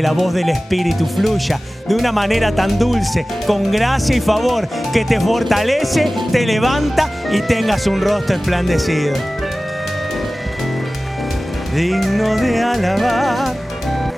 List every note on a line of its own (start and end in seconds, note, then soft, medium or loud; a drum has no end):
0.00 0.17 C3 medium
0.05 0.26 E3 medium
0.05 0.52 E3 medium
0.05 0.27 A#3 soft
0.05 0.52 C4 medium
0.05 0.52 D4 medium
0.05 0.27 D4 soft
0.05 0.52 A#4 loud
0.05 ride medium
0.18 0.53 A#2 medium
0.18 ride medium
0.42 0.54 G5 medium
0.54 0.88 A2 medium
0.54 0.78 E5 medium
0.54 hi-hat pedal medium
0.54 ride medium
0.78 0.90 G5 medium
0.78 ride soft
0.89 1.24 G2 loud
0.89 1.17 F3 soft
0.89 1.06 G3 medium
0.89 1.17 A3 soft
0.89 1.06 B3 medium
0.89 1.17 B3 medium
0.89 1.06 F4 medium
0.89 1.05 A4 medium
0.89 1.24 F5 medium
0.89 ride medium
1.03 snare soft
1.15 snare medium
1.25 1.60 C2 medium
1.25 1.40 F5 medium
1.25 hi-hat pedal soft
1.25 ride medium
1.50 ride medium
1.61 1.83 B1 medium
1.85 1.96 F3 soft
1.85 1.97 A3 soft
1.85 1.97 B3 soft
1.85 1.98 F5 medium
1.85 muted upright bass stroke soft
1.97 2.32 A1 medium
1.97 2.21 E5 medium
1.97 hi-hat pedal medium
1.97 ride medium
2.22 2.34 D5 medium
2.22 ride medium
2.32 2.68 F1 loud
2.32 2.90 G3 medium
2.32 2.90 A3 soft
2.32 2.90 D#4 medium
2.32 2.57 D#5 medium
2.32 ride medium
2.57 2.69 E5 medium
2.57 snare soft
2.69 3.04 G1 medium
2.69 2.93 F5 medium
2.69 hi-hat pedal medium
2.69 ride medium
2.93 3.05 G5 medium
2.93 ride medium
3.05 3.40 A1 medium
3.05 3.29 A5 medium
3.05 ride medium
3.29 3.62 G3 medium
3.29 3.63 D#4 medium
3.29 3.62 F4 medium
3.29 3.62 A4 loud
3.29 3.41 F5 medium
3.29 snare soft
3.29 ride medium
3.41 3.76 A#1 loud
3.41 3.64 D5 medium
3.41 hi-hat pedal medium
3.41 ride medium
3.64 3.73 E3 loud
3.64 3.73 C4 medium
3.64 3.73 D4 medium
3.64 3.73 C5 loud
3.64 4.10 E5 medium
3.64 ride soft
3.76 4.11 C2 loud
3.76 ride medium
3.99 4.46 E3 medium
3.99 4.46 A#3 soft
3.99 4.46 D4 medium
4.12 4.47 D2 loud
4.12 hi-hat pedal medium
4.12 ride medium
4.36 4.45 E3 loud
4.36 4.45 C4 medium
4.36 4.45 D4 medium
4.36 4.45 A#4 loud
4.36 ride medium
4.48 4.83 E2 medium
4.48 4.72 E5 medium
4.48 ride medium
4.71 4.82 E3 medium
4.71 5.17 E3 loud
4.71 4.83 A#3 soft
4.71 5.18 C4 loud
4.71 5.18 D4 loud
4.71 4.83 D4 medium
4.71 5.18 A#4 loud
4.71 4.84 F5 medium
4.83 5.18 C2 loud
4.83 5.07 A5 loud
4.83 hi-hat pedal medium
4.83 ride medium
5.08 5.20 G5 medium
5.08 ride medium
5.19 5.54 D2 medium
5.19 5.47 F3 medium
5.19 5.36 F3 medium
5.19 5.47 C4 soft
5.19 5.36 C4 medium
5.19 5.36 D4 medium
5.19 5.47 E4 medium
5.19 5.36 A4 medium
5.19 5.43 F5 medium
5.19 ride medium
5.32 snare soft
5.44 5.56 A4 medium
5.44 snare medium
5.55 5.77 F2 loud
5.55 5.79 C5 medium
5.55 hi-hat pedal medium
5.55 ride medium
5.78 6.24 F3 loud
5.78 6.25 B3 loud
5.78 6.25 E4 loud
5.78 6.25 G4 loud
5.78 5.92 E5 medium
5.78 muted upright bass stroke soft
5.78 ride medium
5.90 6.26 G2 medium
5.90 6.60 F3 medium
5.90 6.60 A3 medium
5.90 6.60 B3 soft
5.90 6.60 E4 medium
5.90 6.15 F5 medium
5.90 snare medium
6.04 snare medium
6.16 6.23 A5 medium
6.16 snare medium
6.27 6.62 A2 loud
6.27 hi-hat pedal medium
6.27 high tom medium
6.40 mid tom medium
6.52 mid tom medium
6.63 6.97 C2 medium
6.63 6.84 E3 medium
6.63 6.84 A#3 medium
6.63 6.85 C4 medium
6.63 6.85 D4 medium
6.63 6.85 G4 medium
6.63 kick medium
6.63 crash medium
6.89 7.06 G5 medium
6.98 7.33 D2 medium
6.98 hi-hat pedal medium
6.98 ride medium
7.04 7.24 F5 medium
7.23 7.34 E3 medium
7.23 7.34 A#3 medium
7.23 7.34 C4 medium
7.23 7.34 D4 medium
7.23 7.35 G4 medium
7.23 7.41 D#5 loud
7.35 7.70 A#1 medium
7.35 ride medium
7.40 7.61 E5 loud
7.48 snare soft
7.60 7.78 D5 loud
7.60 snare medium
7.70 8.06 A1 medium
7.70 hi-hat pedal medium
7.70 ride medium
7.76 7.97 C5 medium
7.95 8.03 E3 loud
7.95 8.03 C4 medium
7.95 8.03 D4 medium
7.95 8.13 A4 medium
7.95 8.03 A#4 loud
8.06 8.41 G1 medium
8.06 ride medium
8.12 8.33 A#4 loud
8.20 snare soft
8.32 8.51 D4 medium
8.32 snare soft
8.42 8.77 C2 medium
8.42 hi-hat pedal medium
8.42 ride medium
8.49 8.72 G4 medium
8.66 9.12 E3 medium
8.66 9.12 A#3 medium
8.66 9.13 C4 medium
8.66 9.13 D4 medium
8.66 9.13 G4 medium
8.66 ride medium
8.71 8.86 A#4 loud
8.78 9.13 D2 medium
8.78 ride medium
8.84 9.08 A4 medium
9.06 9.20 C5 medium
9.14 9.49 E2 medium
9.14 snare soft
9.14 hi-hat pedal medium
9.14 ride medium
9.19 9.40 E5 loud
9.37 9.46 F3 medium
9.37 9.46 A3 medium
9.37 9.46 D#4 loud
9.37 9.46 G4 loud
9.37 kick medium
9.37 ride soft
9.41 9.57 D5 loud
9.50 9.85 F2 medium
9.50 ride medium
9.56 10.61 D#5 loud
9.85 9.98 G2 loud
9.85 hi-hat pedal medium
9.85 ride medium
9.98 10.10 F2 medium
10.10 10.21 D#2 medium
10.10 10.21 F3 medium
10.10 10.21 A3 medium
10.10 10.21 C4 medium
10.10 10.21 D#4 medium
10.10 10.22 G4 medium
10.10 ride medium
10.22 10.57 A2 medium
10.22 snare soft
10.45 10.79 F3 medium
10.45 10.79 A3 medium
10.45 10.79 D#4 medium
10.45 10.79 G4 medium
10.45 kick medium
10.57 10.93 C3 medium
10.57 10.80 F3 medium
10.57 10.79 A3 medium
10.57 10.79 C4 medium
10.57 10.80 D#4 medium
10.57 10.80 G4 medium
10.57 hi-hat pedal medium
10.57 ride medium
10.82 10.90 E3 medium
10.82 10.91 C4 medium
10.82 10.90 D4 medium
10.82 10.90 A#4 loud
10.94 11.29 C2 medium
10.94 ride medium
11.17 11.63 E3 medium
11.17 11.63 A#3 medium
11.17 11.64 C4 medium
11.17 11.64 D4 medium
11.17 11.64 G4 medium
11.29 11.65 E2 medium
11.29 hi-hat pedal medium
11.29 ride medium
11.53 11.62 E3 medium
11.53 11.62 C4 medium
11.53 11.62 D4 medium
11.53 11.62 A#4 loud
11.53 kick medium
11.53 ride soft
11.66 12.01 D2 medium
11.66 ride medium
11.90 12.36 E3 medium
11.90 12.36 C4 medium
11.90 12.36 D4 medium
11.90 12.36 A#4 loud
11.90 12.07 F5 loud
12.01 12.36 C2 medium
12.01 hi-hat pedal medium
12.01 ride medium
12.06 12.30 D5 medium
12.25 12.43 E5 loud
12.25 ride soft
12.37 12.59 F1 medium
12.37 12.59 F3 medium
12.37 12.59 A3 medium
12.37 12.59 C4 medium
12.37 12.60 D#4 medium
12.37 12.59 G4 medium
12.37 ride medium
12.41 12.65 D#5 loud
12.61 12.80 G4 medium
12.61 muted upright bass stroke soft
12.73 13.09 G1 medium
12.73 hi-hat pedal medium
12.73 ride medium
12.78 12.99 C5 medium
12.97 13.44 D5 loud
12.97 snare medium
12.97 ride medium
13.09 13.45 A1 medium
13.09 13.31 F3 medium
13.09 13.31 A3 medium
13.09 13.31 C4 medium
13.09 13.31 D#4 medium
13.09 13.32 F4 medium
13.09 ride medium
13.22 snare soft
13.34 snare medium
13.45 13.80 A#1 loud
13.45 hi-hat pedal medium
13.45 ride medium
13.69 13.78 E3 loud
13.69 13.78 C4 medium
13.69 13.78 D4 medium
13.69 13.78 A#4 loud
13.69 ride soft
13.81 14.10 C2 medium
13.81 14.10 E3 medium
13.81 14.10 A#3 medium
13.81 14.10 C4 medium
13.81 14.10 D4 medium
13.81 14.10 G4 medium
13.81 ride medium
13.86 14.10 G5 loud
14.06 kick medium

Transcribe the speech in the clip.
la voz del Espíritu fluya de una manera tan dulce, con gracia y favor, que te fortalece, te levanta y tengas un rostro esplandecido. Digno de alabar